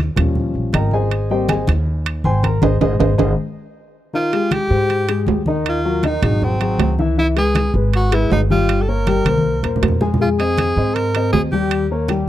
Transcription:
Already playing: D#2
0.16 D#2 F3 G3 C#4, high conga, low conga, high timbale
0.35 high conga, low conga
0.54 A#1, high conga
0.73 G#1 A#4 D#5 G5 A#5, high conga, high timbale
0.91 G#4 C5 D#5 G#5, high conga
1.10 high conga, high timbale
1.30 G3 A#3 C4 G4 C5 D#5 G5, high conga
1.49 G#4 C5 D#5 G#5, high conga, high timbale
1.67 D#2, high conga, high timbale
1.86 high conga
2.05 high conga, high timbale
2.24 G#1 C5 G5 G#5 C6, high conga
2.43 A#4 A#5, high conga, high timbale
2.62 G#1 G#4 C5 D#5, high conga, high timbale
2.81 G#1 G#4 C5 D#5, high conga, high timbale
2.99 G#1 G#4 C5 D#5, high conga, high timbale
3.18 G#1 G#4 C5 D#5, high conga, high timbale
4.13 D#3 D#4 F4 D#5, high conga
4.33 G#3 G4 G#4, high conga, high timbale
4.51 G4, high conga, high timbale, low timbale
4.70 G#2 G#3 G4 C5
4.90 high conga, high timbale
5.08 G#3 G4 G#4, high conga, high timbale
5.27 D#2, high conga, low timbale
5.46 D#3 D#4 D#5, high conga
5.65 F4, high conga, high timbale
5.84 F#3 F#4 A#4, high conga
6.03 D#3 D#4 D#5, high conga, high timbale, low timbale
6.22 G#1 F#3 F#4 G#4, high conga, low conga, high timbale
6.42 C4, high conga, low conga
6.60 F#3 F#4 G#4, high conga, high timbale
6.79 C#2, high conga, high timbale, low timbale
6.99 E3 E4 E5, high conga
7.18 E3 E4 E5, high conga
7.36 G#3 G#4 B4, high conga, high timbale
7.55 high conga, high timbale, low timbale
7.74 G#1 G#3 G#4 B4
7.93 F#4, high conga, high timbale
8.12 G#3 E4 G#4 B4, high conga, high timbale
8.30 G1 D#4, high conga, low timbale
8.50 G3 F4 G4 G5, high conga
8.69 high conga, high timbale
8.81 A4
8.88 A#3 A#4 C#5, high conga
9.07 G3 G4 G5, high conga, high timbale, low timbale
9.25 C2 A#3 A#4 C5, high conga, high timbale
9.38 high conga
9.63 E2 A#3 A#4 C5, low conga, high timbale
9.76 low conga
9.82 F2, high timbale, low timbale
9.88 low conga
10.01 G#3 G#4 G#5, low conga
10.14 low conga
10.20 G#3 F4 G#4 G#5, high conga
10.39 C4 G#4 C5 D#5, high conga, high timbale
10.58 high conga, high timbale, low timbale
10.76 G#2 C4 C5 D#5
10.95 A#4, high conga, high timbale
11.15 C4 C5 D#5, high conga, high timbale
11.33 D#2 G#4, high conga, low timbale
11.52 G3 G4 G5, high conga
11.71 high conga, high timbale
11.90 A#3 A#4 C#5, high conga
12.08 G3 G4 G5, high conga, high timbale, low timbale

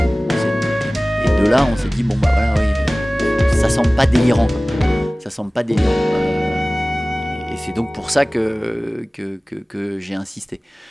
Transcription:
Already playing: D#2 F#3 B3 D#4
0.00 A4 C#5
0.28 A1 F#3 B3 E4 A4 C#5, snare, hi-hat pedal, ride
0.62 snare, ride
0.81 snare, ride
0.94 G#1 D#5, ride
1.24 F3 A#3 D#4 G#4, kick, ride
1.28 C5
1.46 ride
1.58 F#1, snare, hi-hat pedal, ride
1.79 snare
1.91 C2, ride
2.11 ride
2.23 C#2 F5, kick, ride
2.56 D#5, kick, ride
2.75 ride
2.88 G#1 C#5, snare, hi-hat pedal, ride
3.19 F3 A#3 D#4 G#4 C#5, ride
3.39 kick, snare, ride
3.51 A#1 F3 A#3 D#4 G#4 C#5, kick, ride
3.84 kick, ride
4.03 kick, ride
4.15 E1 E3 A3 D4 G4, snare, hi-hat pedal, ride
4.19 B4
4.36 kick, snare
4.49 C#2, ride
4.68 snare, ride
4.74 D#3
4.78 D#2 G#3 C#4 F#5, kick, snare
4.85 F#4 A#4
5.71 D#3 G#3
5.77 D#2 C#4 F#5, kick, crash
5.82 F#4
5.86 A#4

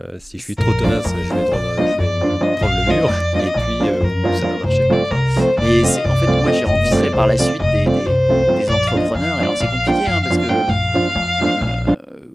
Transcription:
0.58 A#1 A#4, darbuka dum
0.71 darbuka tek
0.84 F3 A#3 D4 F4 D5, darbuka tek
1.04 F2 A#4, darbuka tek
1.18 darbuka tek
1.30 F3 A#3 D4 F4 C5, darbuka tek
1.52 A#1 D5, darbuka tek
1.78 F3 A#3 D4 F4 D#5, darbuka tek
1.99 F2 D5, darbuka dum
2.21 F3 A#3 D4 F4, darbuka tek
2.41 F3 A#3 D4 F4 D#5, darbuka tek
2.61 A#1 F5, darbuka dum
2.75 darbuka tek
2.87 F3 A#3 D4 F4 D#5
3.07 F2 D5, darbuka tek
3.21 darbuka tek
3.33 F3 A#3 D4 F4 D#5
3.39 D5
3.46 D#5
3.54 A#1 D5, darbuka tek
3.80 F3 A#3 D4 F4 C5, darbuka tek
4.00 F2 A#4, darbuka dum
4.24 F3 A#3 D4 F4, darbuka tek
4.42 F3 A#3 D4 F4, darbuka tek
4.64 F1 C5, darbuka dum
4.77 darbuka tek
4.90 F3 A3 C4 F4 D5, darbuka tek
5.11 C2 A#4, darbuka tek
5.24 darbuka tek
5.36 F3 A3 C4 F4 C5, darbuka tek
5.57 F1 D5, darbuka tek
5.82 F3 A3 C4 F4 D#5
5.87 F5
5.94 D#5
6.04 C2 D5, darbuka dum
6.27 F3 A3 C4 F4, darbuka tek
6.45 F3 A3 C4 F4 D#5, darbuka tek
6.66 F1 D#5, darbuka dum
6.80 darbuka tek
6.91 F3 A3 C4 F4 D5, darbuka tek
7.04 darbuka tek
7.12 C2 C5, darbuka tek
7.28 darbuka tek
7.38 F3 A3 C4 F4 D5, darbuka tek
7.60 F1 D#5, darbuka tek, darbuka dum
7.73 darbuka tek
7.85 F3 A3 C4 F4 D5, darbuka tek
8.06 C2 C5, darbuka dum
8.29 F3 A3 C4 F4, darbuka tek
8.47 F3 A3 C4 F4, darbuka tek
8.68 A#1 D5, darbuka dum
8.82 darbuka tek
8.87 F5
8.94 F3 A#3 D4 F4 D#5, darbuka tek
9.14 F2 F5, darbuka tek
9.28 darbuka tek
9.40 F3 A#3 D4 F4 D5, darbuka tek
9.60 A#1 F5, darbuka tek
9.87 F3 A#3 D4 F4 G5, darbuka tek
10.06 F2 F5, darbuka dum
10.22 F5
10.30 F3 A#3 D4 F4, darbuka tek
10.37 F5
10.49 F3 A#3 D4 F4 G5, darbuka tek
10.68 A#1 F5, darbuka dum
10.81 darbuka tek
10.94 F3 A#3 D4 F4, darbuka tek
11.15 F2, darbuka tek
11.29 darbuka tek
11.41 F3 A#3 D4 F4, darbuka tek
11.61 A#1, darbuka tek
11.87 F3 A#3 D4 F4, darbuka tek

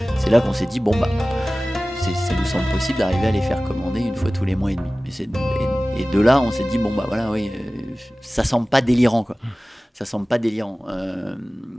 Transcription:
0.07 C2 C4
0.16 C4
0.23 C4
0.31 C4, darbuka tek
0.35 C2 C4
0.45 C4
0.54 C4
0.90 C2 A#3 A#4, darbuka dum
1.18 C4, darbuka tek
1.32 darbuka ka
1.45 E4 E5
1.60 darbuka ka
1.73 F4 F5
2.01 darbuka dum
2.28 C2 E4 E5
2.37 E4
2.45 E4
2.52 E4
2.57 C2 E4, darbuka tek
2.66 E4
2.73 E4
2.81 E4
2.89 E4
2.96 E4
3.12 C2 C4 C5, darbuka dum
3.26 darbuka ka
3.54 darbuka ka
3.68 darbuka ka
3.81 darbuka ka
4.22 darbuka dum
4.36 darbuka ka
4.51 C2, darbuka ka
4.64 darbuka ka
4.78 C2, darbuka tek
5.33 C2 C4 C5, darbuka dum

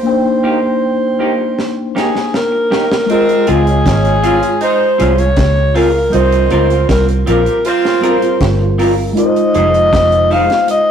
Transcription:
Already playing: C5
0.03 A#3 D4 G5
0.09 D#4 C5
0.43 A#3 D#4 G4
1.19 A#3 D#4 G4
1.39 muted clean electric guitar stroke
1.59 snare
1.95 A#3 D#4 G4 G#4, snare
2.15 snare
2.34 A#4, snare
2.52 muted clean electric guitar stroke
2.71 A#3 D#4 G4, snare
2.92 snare
3.06 F3 G#3 C4 F4, closed hi-hat
3.12 G#4 A#4
3.29 closed hi-hat
3.47 C#2 C4 F4 G#4, closed hi-hat
3.67 F3 G#3 C#4, closed hi-hat
3.86 G#1 F3 G#3 C#4, kick, snare, closed hi-hat
4.05 closed hi-hat
4.23 F3 C4 C#4 F4 G#4, closed hi-hat
4.43 muted clean electric guitar stroke, closed hi-hat
4.61 G#3 C4 D#4 C5, closed hi-hat
4.98 C2 F3 C4 C#4 F4 G#4, closed hi-hat
5.18 C#5, closed hi-hat
5.37 C#2, kick, snare, closed hi-hat
5.75 C4 F4 G#4 A#4, open hi-hat
6.10 G3 A#3 C4 D#4, closed hi-hat
6.14 C2 F4 A#4 C5
6.32 closed hi-hat
6.50 C#2 C4 F4 A#4 C5, closed hi-hat
6.70 A#3 C4 F4, closed hi-hat
6.89 C2 A#3 C4 F4 A#4, kick, snare, closed hi-hat
7.08 closed hi-hat
7.26 A#1 A#3 C4 F4 G4 A#4, closed hi-hat
7.46 muted clean electric guitar stroke, closed hi-hat
7.65 A#3 C4 F4 C5, closed hi-hat
7.85 snare
8.01 G3 C4 F4 G#4 A#4, closed hi-hat
8.10 A#4
8.22 closed hi-hat
8.41 G1, kick, snare, closed hi-hat
8.60 muted clean electric guitar stroke
8.78 C4 F4 A#4, open hi-hat
9.13 G#3 D#4 F4, closed hi-hat
9.19 A#4 D#5
9.26 C5
9.36 closed hi-hat
9.54 F1 D#4 G#4 C5, closed hi-hat
9.74 closed hi-hat
9.93 F1, kick, snare, closed hi-hat
10.12 closed hi-hat
10.31 D#4 G#4 C5 F5, open hi-hat
10.50 muted clean electric guitar stroke, snare, closed hi-hat
10.68 D#5, closed hi-hat

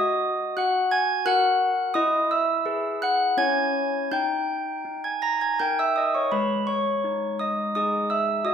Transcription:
Already playing: F#4 D#5 D#6
0.57 F#4 F#5 F#6
0.91 G#5 G#6
1.26 F#4 A#4 F#5 F#6
1.94 E4 D#5 D#6
2.31 E5 E6
2.65 G#4 B4
3.02 F#5 F#6
3.37 C#4 E4 C#5 G#5 G#6
4.12 D#4 G5 G6
4.85 D#4
5.04 G#5 G#6
5.22 A#5 A#6
5.41 G#5 G#6
5.60 D#4 A#4 G5 G6
5.79 E5 E6
5.96 D#5 D#6
6.14 C#5 C#6
6.32 G#3 B4 B5
6.67 C#5 C#6
7.04 D#4
7.39 D#5 D#6
7.75 D#4 G#4 D#5 D#6
8.10 E5 E6
8.45 F#4 D#5 D#6

